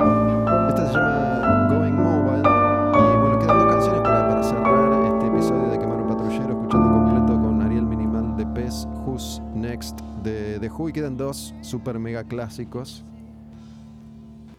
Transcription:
0.00 A1 D5 D6
0.47 F3 E5 E6
0.51 C4
0.95 F5 F6
0.99 A3 C4
1.43 G1 E5 E6
1.98 F3 D4
2.44 A#3 D4 D5 D6
2.94 A1 C#5 C#6
3.49 E3 D5 D6
3.53 G4
4.05 A3 G4 E5 E6
4.65 G4 C#5 C#6
4.69 A3
5.32 E3 G4
6.04 A3 G4
6.71 D2 A2 F3 A3 D4 F4 D6

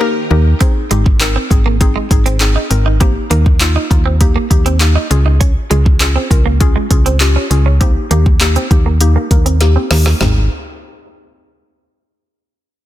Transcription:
Already playing: D#3 D#4 G4 A#4
0.01 A#3 D#4 G4 A#4
0.31 D#2 A#3 D#4 G4 A#4
0.60 C4 D#4 G#4, kick, closed hi-hat
0.91 G#1 G#3 C4 D#4 G4, closed hi-hat
1.06 muted clean electric guitar stroke, kick
1.20 C4 D#4 A#4, clap, closed hi-hat
1.36 C4
1.50 G#1 C4 D#4 G#4, muted clean electric guitar stroke, kick, closed hi-hat
1.66 A#3
1.81 C4 D#4 G#4, kick, closed hi-hat
1.96 G#3
2.11 G#1 C4 D#4 G#4, muted clean electric guitar stroke, kick, closed hi-hat
2.26 C4, closed hi-hat
2.41 C4 D#4 G#4, clap, closed hi-hat
2.56 D#4
2.70 G#1 C4 D#4 A#4, muted clean electric guitar stroke, closed hi-hat
2.86 D#4
3.00 A#3 C4 D#4 G4, kick, closed hi-hat
3.30 D#2 A#3 D#4 A#4, closed hi-hat
3.46 muted clean electric guitar stroke, kick
3.60 A#3 D#4 F4, clap, closed hi-hat
3.76 D#4
3.90 D#2 A#3 D#4 F4, muted clean electric guitar stroke, kick, closed hi-hat
4.06 C4
4.20 A#3 D#4 G4, kick, closed hi-hat
4.36 A#3
4.50 D#2 A#3 D#4 G4, muted clean electric guitar stroke, kick, closed hi-hat
4.66 C4, closed hi-hat
4.80 A#3 D#4 G4, clap, closed hi-hat
4.96 D#4
5.10 C#2 C#4 F4 G#4, muted clean electric guitar stroke, closed hi-hat
5.26 D#4
5.40 C#4, kick, closed hi-hat
5.70 C#2 G#3 C#4 F4 G#4, closed hi-hat
5.85 muted clean electric guitar stroke, kick
6.00 C#4 F4 G#4, clap, closed hi-hat
6.16 C4
6.30 C#2 C#4 F4 A#4, muted clean electric guitar stroke, kick, closed hi-hat
6.46 A#3
6.60 C#4 F4 G#4, kick, closed hi-hat
6.76 G#3
6.90 C#2 C#4 F4 G#4, muted clean electric guitar stroke, kick, closed hi-hat
7.06 C4, closed hi-hat
7.20 C#4 F4 G4, clap, closed hi-hat
7.36 C#4
7.50 C#2 C#4 F4 G#4, muted clean electric guitar stroke, closed hi-hat
7.66 C#4
7.80 A#3 C4 D#4 G4, kick, closed hi-hat
8.11 D#2 A#3 D#4 G4, closed hi-hat
8.26 muted clean electric guitar stroke, kick
8.41 A#3 D#4 G4, clap, closed hi-hat
8.56 C4, closed hi-hat
8.71 D#2 A#3 D#4 G4, muted clean electric guitar stroke, kick, closed hi-hat
8.86 A#3
9.01 A#3 D#4 G4, closed hi-hat
9.16 A#3
9.31 D#2 A#3 D#4 A#4, muted clean electric guitar stroke, kick, closed hi-hat
9.46 C4, closed hi-hat
9.61 A#3 D#4 G4, snare, closed hi-hat
9.76 C4
9.91 D#2 A#3 D#4 G4, muted clean electric guitar stroke, snare, open hi-hat
10.06 A#3, snare
10.21 G#1 G#3 C4 D#4 G#4, snare, floor tom

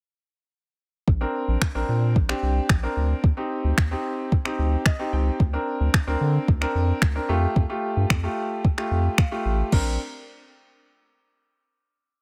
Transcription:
1.08 A#1, kick
1.21 C4 D4 A#4
1.48 A#1
1.62 finger snap, kick
1.75 A#1 C4 D4 A#4
1.89 A#2
2.16 A#1, kick
2.29 C4 D4 G4, finger snap
2.43 C2
2.69 A#1, finger snap, kick
2.83 C4 D4 A#4
2.97 D2
3.24 D#2, kick
3.37 C4 D#4 G4
3.64 D2
3.78 D#2, finger snap, kick
3.91 C4 D#4 G4
4.32 kick
4.45 C4 D#4 G4, finger snap
4.59 D2
4.86 D#5, finger snap, kick
4.99 C4 D#4 G4
5.13 C#2 G5
5.40 D2, kick
5.53 C4 D4 A#4
5.80 D2
5.94 finger snap, kick
6.07 D2 C4 D4 A#4
6.21 D3
6.48 D2, kick
6.61 C4 D4 A#4, finger snap
6.75 F2
7.02 D2, finger snap, kick
7.15 C4 D4 A#4
7.29 F2 A3 F4 G4
7.56 F2, kick
7.69 A3 F4 G4
7.97 G2
8.10 F2, finger snap, kick
8.23 A3 F4 G4
8.65 kick
8.77 A3 F4 G4, finger snap
8.91 F2
9.18 finger snap, kick
9.32 A3 F4 G4
9.45 A1
9.72 A#1 C4 D4 A#4, kick, crash

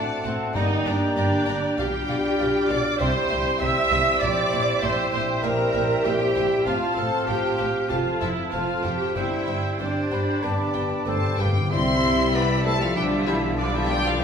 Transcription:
Already playing: A3 C4 F#4 D5 F#5 A5
0.24 A1 A2 C4 C5 F#5 A5
0.54 G1 G2 G3 A#3 D#4 G4 D5 D#5 G5 A#5
0.85 G1 G2 D4 D5 A#5
1.16 G1 G2 D4 D5 A#5
1.47 G1 G2 D5 A#5
1.78 B1 B2 G3 D4 F4 G4 D5 F5 G5
2.08 B1 B2 D5 F5
2.39 B1 B2 D5 F5
2.69 B1 B2 D5 F5 D6
3.00 C2 C3 G3 C4 E4 C5 E5 G5 C6
3.30 C2 C3 C5 E5
3.60 C2 C3 G3 C5 E5 G5 E6
3.91 C2 C3 C5 E5
4.21 A#1 A#2 G3 C5 D5 E5 G5 D6
4.51 A#1 A#2 C5 E5
4.81 A#1 A#2 G3 C5 E5 G5 C6
5.12 A#1 A#2 C5 E5 C6
5.43 A#1 A#2 G3 A#4 C5 E5 G5 A#5
5.74 A#1 A#2 C5 E5
6.05 A#1 A#2 G3 G4 C5 E5 G5
6.36 A#1 A#2 C5 E5
6.66 A1 A2 F3 C4 F4 C5 F5 A5
6.97 A1 A2 A4 C5 F5 A5
7.28 A1 A2 G4 C5 F5 G5
7.59 A1 A2 C5 F5
7.89 F1 F2 F3 C4 F4 A4 C5 F5 A5
8.21 F1 F2 E4 C5 E5 A5
8.52 F1 F2 F3 C4 F4 A4 C5 F5 A5
8.83 F1 F2 G4 C5 G5 A5
9.16 G1 G2 G3 C4 E4 G4 C5 E5 G5
9.47 G1 G2 C5 G5
9.79 G1 G2 G3 C4 D4 G4 C5 D5 G5
10.11 G1 G2 C5 G5 B5
10.43 G1 G2 G3 B3 G4 B4 D5 G5 A5
10.51 G2
10.59 G2
10.67 G2
10.74 G1 G2 B4 G5
10.82 G2
10.90 G2
11.05 G1 G2 A3 A4 B4 C5 G5 A5
11.13 G2
11.21 G2
11.28 G2
11.37 G1 G2 G3 G4 B4 F5 G5
11.45 G2
11.53 G2
11.60 G2
11.71 C2 C3 G3 C4 E4 C5 E5 C6
12.34 B3 B4 D5 B5
12.64 A3 A4 C5 A5
12.80 F3 F4 A4 F5
12.96 B1 D3 F3 G3 D4 F4 G4 B4 G5
13.27 E3 E4 G4 E5
13.57 D3 G3 D4 F4 D5
13.73 E3 E4 G4 E5
13.89 G3 G4 B4 G5
14.04 F3 F4 A4 F5
14.19 C2 E3 C4 E4 G4 C5 E5

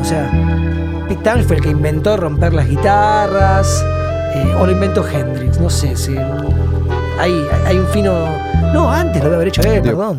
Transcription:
Already playing: E1 G3 D4 E4 B4 G#5
0.33 E2
1.34 F1 D#3 G4 A4 C5
2.37 F1
2.76 G4 A4 C5
3.07 D5
3.40 F1
3.77 D#5
4.10 E5
4.43 F2 D#5
5.14 D5
5.47 E1 D4 G4 G#4 B4
6.17 E5
6.48 E1
6.90 F#4 G#4 B4
7.24 D5
7.52 E1
7.94 E5
8.27 G5
8.54 E2
8.62 E5
9.21 C#5
9.25 D5
9.57 A1 C4 E4 G4 C5 D5

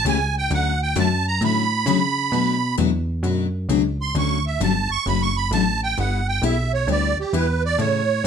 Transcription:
0.05 C#2 C#3 E3 A3 C#4 G4 G#5
0.38 G5
0.50 D2 D3 F#3 A3 C#4 F#4 F#5
0.83 G5
0.95 F#2 D3 F#3 A3 C#4 F#4 A5
1.28 A#5
1.41 A2 D3 F#3 A3 C#4 F#4 B5
1.86 C#3 D3 F#3 A3 C#4 F#4
2.32 B2 F#3 A3 D4 F#4
2.77 E2 B2 F#3 A3 D4 F#4
3.23 F#2 B2 F#3 A3 D4 F#4
3.69 C#2 B2 F#3 A3 D4 F#4
4.01 C6
4.15 D2 D3 F#3 A3 C#4 F#4 C#6
4.47 E5
4.60 G1 D3 F#3 A3 C#4 F#4 A5
4.89 G1 C#6
5.06 F#1 D3 F#3 A3 C#4 F#4 B5
5.22 C#6
5.37 B5
5.51 A1 D3 F#3 A3 C#4 F#4 A5
5.83 G5
5.97 G1 G3 B3 E4 G4 F#5
6.28 G5
6.42 B1 G3 B3 E4 G4 E5
6.74 C#5
6.87 D2 G3 B3 E4 G4 D5
7.17 D2 G4
7.33 E2 G3 B3 E4 G4 B4
7.65 D5
7.78 A2 C#3 E3 A3 C#4 A4 C#5

